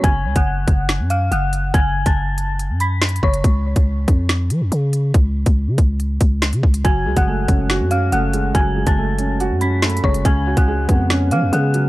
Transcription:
0.03 808-style bass F#1, synth bell G#5 G#6, kick, closed hi-hat
0.25 808-style bass C#2
0.36 808-style bass F#1, synth bell F#5 F#6, kick, closed hi-hat
0.68 808-style bass F#1, kick, closed hi-hat
0.89 snare, closed hi-hat
0.99 808-style bass F#2
1.10 synth bell F5 F6, closed hi-hat
1.31 808-style bass F#1, synth bell F#5 F#6, closed hi-hat
1.53 closed hi-hat
1.74 808-style bass F#1, synth bell G#5 G#6, kick, closed hi-hat
2.06 808-style bass F#1, synth bell A5 A6, kick, closed hi-hat
2.38 closed hi-hat
2.59 closed hi-hat
2.70 808-style bass F#2
2.80 synth bell B5 B6, closed hi-hat
3.02 snare, closed hi-hat
3.09 closed hi-hat
3.16 closed hi-hat
3.23 808-style bass F#1, synth bell C#5 C#6, kick
3.34 closed hi-hat
3.44 808-style bass C#2, kick, closed hi-hat
3.76 808-style bass C#2, kick, closed hi-hat
4.08 808-style bass F2, kick, closed hi-hat
4.29 snare, closed hi-hat
4.50 808-style bass F3, closed hi-hat
4.61 808-style bass F2
4.72 808-style bass C#3, closed hi-hat
4.93 closed hi-hat
5.14 808-style bass C#2, kick, closed hi-hat
5.46 808-style bass C#2, kick, closed hi-hat
5.68 808-style bass C#3
5.78 808-style bass C#2, kick, closed hi-hat
6.00 closed hi-hat
6.21 808-style bass C#2, kick, closed hi-hat
6.42 snare, closed hi-hat
6.53 808-style bass C#3, closed hi-hat
6.63 808-style bass C#2, kick
6.74 closed hi-hat
6.84 808-style bass F#1, felt piano F#3, synth bell G#5 G#6, kick, closed hi-hat
7.06 808-style bass C#2, felt piano G#3
7.16 808-style bass F#1, synth bell F#5 F#6, kick, closed hi-hat
7.27 felt piano A3
7.48 808-style bass F#1, felt piano C#4, kick, closed hi-hat
7.69 felt piano F#4, snare, closed hi-hat
7.80 808-style bass F#2
7.91 felt piano C#4, synth bell F5 F6, closed hi-hat
8.12 808-style bass F#1, felt piano A3, synth bell F#5 F#6, closed hi-hat
8.34 felt piano G#3, closed hi-hat
8.55 808-style bass F#1, felt piano F#3, synth bell G#5 G#6, kick, closed hi-hat
8.76 felt piano G#3
8.87 808-style bass F#1, synth bell A5 A6, kick, closed hi-hat
8.98 felt piano A3
9.19 felt piano C#4, closed hi-hat
9.40 felt piano F#4, closed hi-hat
9.50 808-style bass F#2
9.61 felt piano C#4, synth bell B5 B6, closed hi-hat
9.82 felt piano A3, snare, closed hi-hat
9.90 closed hi-hat
9.97 closed hi-hat
10.04 808-style bass F#1, felt piano G#3, synth bell C#5 C#6, kick
10.14 closed hi-hat
10.25 808-style bass C#2, felt piano C#3, synth bell G#5 G#6, kick, closed hi-hat
10.47 felt piano F#4
10.57 808-style bass C#2, synth bell F#5 F#6, kick, closed hi-hat
10.68 felt piano G#3
10.89 808-style bass F2, felt piano B3, kick, closed hi-hat
11.10 felt piano C#4, snare, closed hi-hat
11.31 808-style bass F3, felt piano B3, synth bell F5 F6, closed hi-hat
11.42 808-style bass F2
11.53 808-style bass C#3, felt piano G#3, synth bell F#5 F#6, closed hi-hat
11.74 felt piano F#3, closed hi-hat

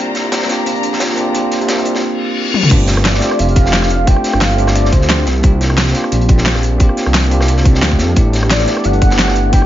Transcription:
Already playing: tine electric piano A#3 C4, string section F4 C5 D5 A#5
0.00 detuned saw bass C2, tine electric piano D4 F4 G4
0.15 snare, closed hi-hat
0.32 snare, closed hi-hat
0.42 snare
0.46 tine electric piano A#3 C4 D4, snare, closed hi-hat
0.51 tine electric piano F4 G4
0.63 detuned saw bass A#1, tine electric piano A#3 C4 D4, closed hi-hat
0.68 tine electric piano F4 G4
0.75 closed hi-hat
0.83 closed hi-hat
0.93 snare
1.00 snare, closed hi-hat
1.10 snare
1.14 tine electric piano A#3 C4 D4, closed hi-hat
1.19 tine electric piano F4 G4
1.31 tine electric piano A#3 C4 D4, closed hi-hat
1.36 tine electric piano F4 G4
1.51 snare, closed hi-hat
1.61 detuned saw bass C2, closed hi-hat
1.65 tine electric piano A#3 C4 D4, snare, closed hi-hat
1.70 tine electric piano F4 G4
1.78 closed hi-hat
1.85 closed hi-hat, open hi-hat
1.95 snare
2.03 reverse cymbal
2.54 high tom
2.63 mid tom
2.68 detuned saw bass G1, tine electric piano A3 C4 D4, kick, closed hi-hat, crash
2.73 tine electric piano F4 G4
2.87 snare, closed hi-hat
2.97 cross-stick
3.05 soft synth lead D5, snare, closed hi-hat
3.14 snare
3.19 tine electric piano A3 C4 D4, snare, closed hi-hat
3.24 tine electric piano F4 G4
3.31 cross-stick
3.39 detuned saw bass F1, soft synth lead F5, closed hi-hat
3.48 closed hi-hat
3.56 kick, closed hi-hat
3.62 tine electric piano A3 C4 D4, snare
3.67 tine electric piano F4 G4
3.72 snare, closed hi-hat
3.82 cross-stick, snare
3.90 closed hi-hat
4.04 tine electric piano A3 C4 D4, soft synth lead G5, kick, closed hi-hat
4.09 tine electric piano F4 G4
4.16 cross-stick
4.24 snare, closed hi-hat
4.33 detuned saw bass G1, cross-stick, closed hi-hat
4.40 soft synth lead F5, snare, closed hi-hat
4.50 closed hi-hat
4.55 tine electric piano A3 C4 D4, closed hi-hat, open hi-hat
4.60 tine electric piano F4 G4
4.67 cross-stick, snare
4.75 soft synth lead D5, closed hi-hat
4.85 snare
4.93 detuned saw bass D2, soft synth lead C5, kick, closed hi-hat
5.00 tine electric piano A3 C4 D4 F4 G4, snare
5.09 snare, closed hi-hat
5.26 detuned saw bass C2, snare, closed hi-hat
5.40 detuned saw bass C2, tine electric piano A#3 C4 D4, kick, closed hi-hat
5.45 tine electric piano F4 G4
5.61 snare, closed hi-hat
5.70 cross-stick
5.77 snare, closed hi-hat
5.87 snare
5.91 tine electric piano A#3 C4 D4, snare, closed hi-hat
5.96 tine electric piano F4 G4
6.04 cross-stick
6.12 detuned saw bass A#1, closed hi-hat
6.21 closed hi-hat
6.29 kick, closed hi-hat
6.35 tine electric piano A#3 C4 D4, snare
6.40 tine electric piano F4 G4
6.46 snare, closed hi-hat
6.55 cross-stick, snare
6.63 closed hi-hat
6.77 tine electric piano A#3 C4 D4, kick, closed hi-hat
6.82 tine electric piano F4 G4
6.89 cross-stick
6.97 snare, closed hi-hat
7.06 detuned saw bass C2, cross-stick, closed hi-hat
7.14 snare, closed hi-hat
7.24 closed hi-hat
7.28 tine electric piano A#3 C4 D4, closed hi-hat, open hi-hat
7.33 tine electric piano F4 G4
7.41 cross-stick, snare
7.48 closed hi-hat
7.57 snare
7.65 kick, closed hi-hat
7.71 tine electric piano A#3 C4 D4, snare
7.76 tine electric piano F4 G4
7.82 detuned saw bass D2, snare, closed hi-hat
7.92 kick
7.99 detuned saw bass F2, snare, closed hi-hat
8.13 detuned saw bass A1, tine electric piano A3 B3 D4, kick, closed hi-hat
8.18 tine electric piano E4 G4
8.33 snare, closed hi-hat
8.43 cross-stick
8.50 soft synth lead D5, snare, closed hi-hat
8.59 snare
8.64 tine electric piano A3 B3 D4, snare, closed hi-hat
8.69 tine electric piano E4 G4
8.77 cross-stick
8.84 detuned saw bass G1, soft synth lead F#5, closed hi-hat
8.93 closed hi-hat
9.02 kick, closed hi-hat
9.08 tine electric piano A3 B3 D4, snare
9.12 tine electric piano E4 G4
9.18 snare, closed hi-hat
9.28 cross-stick, snare
9.36 closed hi-hat
9.49 tine electric piano A3 B3 D4, soft synth lead G5, kick, closed hi-hat
9.54 tine electric piano E4 G4, closed hi-hat
9.62 cross-stick

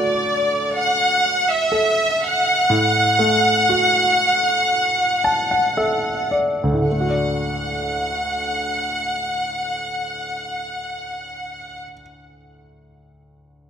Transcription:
Already playing: grand piano D3 A3 F#4, violin section D5
0.77 violin section F#5
1.49 violin section E5
1.72 grand piano A4
2.23 violin section F#5
2.70 grand piano A2
3.19 grand piano A3
3.69 grand piano F#4
5.24 grand piano A5
5.51 grand piano F#5
5.77 grand piano A4 E5
6.31 grand piano D5
6.63 grand piano D2
6.73 grand piano A2
6.82 grand piano D3
6.87 grand piano A3, violin section F#5
7.01 grand piano F#4
7.10 grand piano D5

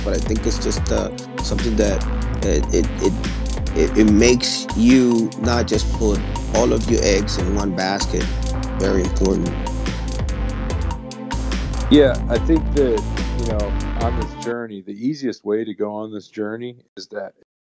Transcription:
Already playing: wobble bass A1, string section C3 A3 B3
0.15 closed hi-hat
0.19 closed hi-hat
0.22 closed hi-hat
0.26 kick
0.36 detuned saw bass G1, closed hi-hat
0.56 closed hi-hat
0.77 detuned saw bass E2, kick, closed hi-hat
0.98 closed hi-hat, low woodblock
1.18 closed hi-hat
1.39 detuned saw bass A1, snare, open hi-hat, low woodblock
1.50 wobble bass A1
1.60 snare, clap, closed hi-hat
1.80 closed hi-hat
1.84 closed hi-hat
1.87 closed hi-hat
1.92 detuned saw bass A1
2.01 closed hi-hat
2.22 closed hi-hat
2.33 wobble bass B1
2.42 wobble bass A1, string section C4, kick, closed hi-hat
2.63 kick, closed hi-hat, low woodblock
2.84 detuned saw bass G1, closed hi-hat
3.04 detuned saw bass A1, open hi-hat, low woodblock
3.25 wobble bass A1, snare, clap, closed hi-hat
3.46 closed hi-hat
3.50 closed hi-hat
3.53 closed hi-hat
3.57 kick
3.67 detuned saw bass G1, closed hi-hat
3.87 closed hi-hat
4.08 detuned saw bass E2, kick, closed hi-hat
4.19 closed hi-hat
4.29 closed hi-hat, low woodblock
4.49 closed hi-hat
4.70 detuned saw bass A1, kick, snare, open hi-hat, low woodblock
4.91 snare, clap, closed hi-hat
5.11 closed hi-hat, low woodblock
5.15 closed hi-hat
5.18 closed hi-hat
5.32 closed hi-hat
5.43 detuned saw bass E2
5.53 closed hi-hat
5.73 wobble bass A1, string section C4, synth stab C4 E4 A4 B4, kick, closed hi-hat, crash
5.94 kick, closed hi-hat, low woodblock
6.15 detuned saw bass G1, closed hi-hat
6.36 detuned saw bass A1, open hi-hat, low woodblock
6.56 wobble bass A1, synth stab C4 E4 A4 B4, snare, clap, closed hi-hat
6.77 closed hi-hat
6.81 closed hi-hat
6.84 closed hi-hat
6.88 kick
6.98 detuned saw bass G1, closed hi-hat
7.18 closed hi-hat
7.39 detuned saw bass E2, synth stab C4 E4 A4 B4, kick, closed hi-hat
7.60 closed hi-hat, low woodblock
7.80 closed hi-hat
8.01 detuned saw bass A1, snare, open hi-hat, low woodblock
8.12 wobble bass A1
8.22 snare, clap, closed hi-hat
8.42 closed hi-hat
8.46 closed hi-hat
8.49 closed hi-hat
8.54 detuned saw bass A1
8.63 closed hi-hat
8.84 synth stab C4 E4 A4 B4, closed hi-hat
8.95 wobble bass B1
9.04 wobble bass A1, synth stab C4 E4 A4 B4, kick, closed hi-hat
9.25 kick, closed hi-hat, low woodblock
9.46 detuned saw bass G1, closed hi-hat
9.67 detuned saw bass A1, open hi-hat, low woodblock
9.87 wobble bass A1, synth stab C4 E4 A4 B4, snare, clap, closed hi-hat
10.08 closed hi-hat
10.12 closed hi-hat
10.15 closed hi-hat
10.19 kick
10.29 detuned saw bass G1, closed hi-hat
10.49 closed hi-hat
10.70 detuned saw bass E2, synth stab C4 E4 A4 B4, kick, closed hi-hat
10.81 closed hi-hat
10.91 closed hi-hat, low woodblock
11.11 closed hi-hat
11.32 detuned saw bass A1, snare, open hi-hat, low woodblock
11.43 detuned saw bass A1
11.53 snare, clap, closed hi-hat
11.64 wobble bass G1
11.73 detuned saw bass A1, closed hi-hat
11.77 closed hi-hat
11.80 closed hi-hat
11.94 closed hi-hat
12.05 wobble bass A1
12.15 closed hi-hat
12.35 wobble bass A1, synth stab C4 E4 A4 B4, string section D4, kick, closed hi-hat
12.56 kick, closed hi-hat, low woodblock
12.77 detuned saw bass G1, closed hi-hat
12.98 detuned saw bass A1, open hi-hat, low woodblock
13.18 wobble bass A1, synth stab C4 E4 A4 B4, snare, clap, closed hi-hat
13.39 closed hi-hat
13.43 closed hi-hat
13.46 closed hi-hat
13.50 kick
13.60 detuned saw bass G1, closed hi-hat
13.80 closed hi-hat
14.01 detuned saw bass E2, synth stab C4 E4 A4 B4, kick, closed hi-hat
14.22 closed hi-hat, low woodblock
14.42 closed hi-hat

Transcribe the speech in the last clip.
but I think it's just uh, something that it, it it it, it makes you not just put all of your eggs in one basket. Very important. Yeah, I think that, you know, on this journey, the easiest way to go on this journey is that